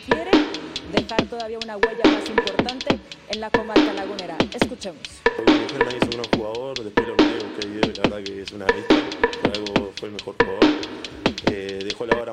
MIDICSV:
0, 0, Header, 1, 2, 480
1, 0, Start_track
1, 0, Tempo, 428571
1, 1328, Time_signature, 4, 2, 24, 8
1, 13672, End_track
2, 0, Start_track
2, 0, Title_t, "Drums"
2, 128, Note_on_c, 9, 36, 60
2, 129, Note_on_c, 9, 37, 79
2, 129, Note_on_c, 9, 42, 55
2, 240, Note_off_c, 9, 36, 0
2, 241, Note_off_c, 9, 37, 0
2, 241, Note_off_c, 9, 42, 0
2, 369, Note_on_c, 9, 38, 113
2, 369, Note_on_c, 9, 42, 80
2, 481, Note_off_c, 9, 38, 0
2, 481, Note_off_c, 9, 42, 0
2, 608, Note_on_c, 9, 42, 56
2, 720, Note_off_c, 9, 42, 0
2, 849, Note_on_c, 9, 42, 85
2, 961, Note_off_c, 9, 42, 0
2, 1088, Note_on_c, 9, 36, 105
2, 1089, Note_on_c, 9, 46, 97
2, 1200, Note_off_c, 9, 36, 0
2, 1201, Note_off_c, 9, 46, 0
2, 1223, Note_on_c, 9, 42, 65
2, 1328, Note_on_c, 9, 36, 118
2, 1329, Note_off_c, 9, 42, 0
2, 1329, Note_on_c, 9, 42, 81
2, 1440, Note_off_c, 9, 36, 0
2, 1441, Note_off_c, 9, 42, 0
2, 1569, Note_on_c, 9, 42, 54
2, 1681, Note_off_c, 9, 42, 0
2, 1809, Note_on_c, 9, 42, 86
2, 1921, Note_off_c, 9, 42, 0
2, 2050, Note_on_c, 9, 37, 72
2, 2050, Note_on_c, 9, 42, 56
2, 2162, Note_off_c, 9, 37, 0
2, 2162, Note_off_c, 9, 42, 0
2, 2290, Note_on_c, 9, 38, 114
2, 2290, Note_on_c, 9, 42, 81
2, 2402, Note_off_c, 9, 38, 0
2, 2402, Note_off_c, 9, 42, 0
2, 2530, Note_on_c, 9, 42, 55
2, 2642, Note_off_c, 9, 42, 0
2, 2663, Note_on_c, 9, 37, 74
2, 2769, Note_on_c, 9, 42, 87
2, 2775, Note_off_c, 9, 37, 0
2, 2881, Note_off_c, 9, 42, 0
2, 2901, Note_on_c, 9, 36, 107
2, 3009, Note_on_c, 9, 46, 96
2, 3013, Note_off_c, 9, 36, 0
2, 3121, Note_off_c, 9, 46, 0
2, 3143, Note_on_c, 9, 42, 67
2, 3247, Note_on_c, 9, 36, 115
2, 3249, Note_off_c, 9, 42, 0
2, 3249, Note_on_c, 9, 42, 82
2, 3359, Note_off_c, 9, 36, 0
2, 3361, Note_off_c, 9, 42, 0
2, 3489, Note_on_c, 9, 42, 54
2, 3601, Note_off_c, 9, 42, 0
2, 3729, Note_on_c, 9, 42, 84
2, 3841, Note_off_c, 9, 42, 0
2, 3968, Note_on_c, 9, 36, 66
2, 3969, Note_on_c, 9, 37, 70
2, 3969, Note_on_c, 9, 42, 55
2, 4080, Note_off_c, 9, 36, 0
2, 4081, Note_off_c, 9, 37, 0
2, 4081, Note_off_c, 9, 42, 0
2, 4210, Note_on_c, 9, 38, 123
2, 4210, Note_on_c, 9, 42, 79
2, 4322, Note_off_c, 9, 38, 0
2, 4322, Note_off_c, 9, 42, 0
2, 4450, Note_on_c, 9, 42, 53
2, 4562, Note_off_c, 9, 42, 0
2, 4690, Note_on_c, 9, 42, 78
2, 4802, Note_off_c, 9, 42, 0
2, 4929, Note_on_c, 9, 36, 117
2, 4931, Note_on_c, 9, 46, 94
2, 5041, Note_off_c, 9, 36, 0
2, 5043, Note_off_c, 9, 46, 0
2, 5063, Note_on_c, 9, 42, 63
2, 5169, Note_off_c, 9, 42, 0
2, 5169, Note_on_c, 9, 36, 117
2, 5169, Note_on_c, 9, 42, 75
2, 5281, Note_off_c, 9, 36, 0
2, 5281, Note_off_c, 9, 42, 0
2, 5411, Note_on_c, 9, 42, 51
2, 5523, Note_off_c, 9, 42, 0
2, 5651, Note_on_c, 9, 42, 80
2, 5763, Note_off_c, 9, 42, 0
2, 5892, Note_on_c, 9, 37, 78
2, 5892, Note_on_c, 9, 42, 53
2, 6004, Note_off_c, 9, 37, 0
2, 6004, Note_off_c, 9, 42, 0
2, 6131, Note_on_c, 9, 38, 123
2, 6131, Note_on_c, 9, 42, 78
2, 6243, Note_off_c, 9, 38, 0
2, 6243, Note_off_c, 9, 42, 0
2, 6372, Note_on_c, 9, 42, 55
2, 6484, Note_off_c, 9, 42, 0
2, 6505, Note_on_c, 9, 37, 73
2, 6613, Note_on_c, 9, 42, 80
2, 6617, Note_off_c, 9, 37, 0
2, 6725, Note_off_c, 9, 42, 0
2, 6743, Note_on_c, 9, 36, 103
2, 6852, Note_on_c, 9, 46, 88
2, 6855, Note_off_c, 9, 36, 0
2, 6964, Note_off_c, 9, 46, 0
2, 6986, Note_on_c, 9, 42, 61
2, 7089, Note_on_c, 9, 36, 112
2, 7093, Note_off_c, 9, 42, 0
2, 7093, Note_on_c, 9, 42, 76
2, 7201, Note_off_c, 9, 36, 0
2, 7205, Note_off_c, 9, 42, 0
2, 7333, Note_on_c, 9, 42, 49
2, 7445, Note_off_c, 9, 42, 0
2, 7573, Note_on_c, 9, 42, 79
2, 7685, Note_off_c, 9, 42, 0
2, 7809, Note_on_c, 9, 36, 61
2, 7814, Note_on_c, 9, 37, 79
2, 7814, Note_on_c, 9, 42, 49
2, 7921, Note_off_c, 9, 36, 0
2, 7926, Note_off_c, 9, 37, 0
2, 7926, Note_off_c, 9, 42, 0
2, 8051, Note_on_c, 9, 38, 114
2, 8051, Note_on_c, 9, 42, 75
2, 8163, Note_off_c, 9, 38, 0
2, 8163, Note_off_c, 9, 42, 0
2, 8290, Note_on_c, 9, 42, 51
2, 8402, Note_off_c, 9, 42, 0
2, 8531, Note_on_c, 9, 42, 75
2, 8643, Note_off_c, 9, 42, 0
2, 8769, Note_on_c, 9, 36, 108
2, 8770, Note_on_c, 9, 46, 89
2, 8881, Note_off_c, 9, 36, 0
2, 8882, Note_off_c, 9, 46, 0
2, 8905, Note_on_c, 9, 42, 60
2, 9009, Note_on_c, 9, 36, 113
2, 9011, Note_off_c, 9, 42, 0
2, 9011, Note_on_c, 9, 42, 75
2, 9121, Note_off_c, 9, 36, 0
2, 9123, Note_off_c, 9, 42, 0
2, 9252, Note_on_c, 9, 42, 49
2, 9364, Note_off_c, 9, 42, 0
2, 9493, Note_on_c, 9, 42, 77
2, 9605, Note_off_c, 9, 42, 0
2, 9731, Note_on_c, 9, 37, 82
2, 9731, Note_on_c, 9, 42, 50
2, 9843, Note_off_c, 9, 37, 0
2, 9843, Note_off_c, 9, 42, 0
2, 9970, Note_on_c, 9, 38, 109
2, 9970, Note_on_c, 9, 42, 76
2, 10082, Note_off_c, 9, 38, 0
2, 10082, Note_off_c, 9, 42, 0
2, 10211, Note_on_c, 9, 42, 51
2, 10323, Note_off_c, 9, 42, 0
2, 10343, Note_on_c, 9, 37, 79
2, 10450, Note_on_c, 9, 42, 81
2, 10455, Note_off_c, 9, 37, 0
2, 10562, Note_off_c, 9, 42, 0
2, 10582, Note_on_c, 9, 36, 99
2, 10691, Note_on_c, 9, 46, 92
2, 10694, Note_off_c, 9, 36, 0
2, 10803, Note_off_c, 9, 46, 0
2, 10824, Note_on_c, 9, 42, 60
2, 10929, Note_on_c, 9, 36, 112
2, 10931, Note_off_c, 9, 42, 0
2, 10931, Note_on_c, 9, 42, 79
2, 11041, Note_off_c, 9, 36, 0
2, 11043, Note_off_c, 9, 42, 0
2, 11170, Note_on_c, 9, 42, 51
2, 11282, Note_off_c, 9, 42, 0
2, 11410, Note_on_c, 9, 42, 80
2, 11522, Note_off_c, 9, 42, 0
2, 11648, Note_on_c, 9, 36, 60
2, 11651, Note_on_c, 9, 37, 82
2, 11651, Note_on_c, 9, 42, 52
2, 11760, Note_off_c, 9, 36, 0
2, 11763, Note_off_c, 9, 37, 0
2, 11763, Note_off_c, 9, 42, 0
2, 11892, Note_on_c, 9, 38, 111
2, 11892, Note_on_c, 9, 42, 75
2, 12004, Note_off_c, 9, 38, 0
2, 12004, Note_off_c, 9, 42, 0
2, 12131, Note_on_c, 9, 42, 55
2, 12243, Note_off_c, 9, 42, 0
2, 12370, Note_on_c, 9, 42, 79
2, 12482, Note_off_c, 9, 42, 0
2, 12609, Note_on_c, 9, 36, 103
2, 12610, Note_on_c, 9, 46, 98
2, 12721, Note_off_c, 9, 36, 0
2, 12722, Note_off_c, 9, 46, 0
2, 12743, Note_on_c, 9, 42, 61
2, 12848, Note_on_c, 9, 36, 107
2, 12849, Note_off_c, 9, 42, 0
2, 12849, Note_on_c, 9, 42, 78
2, 12960, Note_off_c, 9, 36, 0
2, 12961, Note_off_c, 9, 42, 0
2, 13090, Note_on_c, 9, 42, 54
2, 13202, Note_off_c, 9, 42, 0
2, 13223, Note_on_c, 9, 42, 39
2, 13328, Note_off_c, 9, 42, 0
2, 13328, Note_on_c, 9, 42, 83
2, 13440, Note_off_c, 9, 42, 0
2, 13568, Note_on_c, 9, 36, 60
2, 13570, Note_on_c, 9, 37, 81
2, 13570, Note_on_c, 9, 42, 55
2, 13672, Note_off_c, 9, 36, 0
2, 13672, Note_off_c, 9, 37, 0
2, 13672, Note_off_c, 9, 42, 0
2, 13672, End_track
0, 0, End_of_file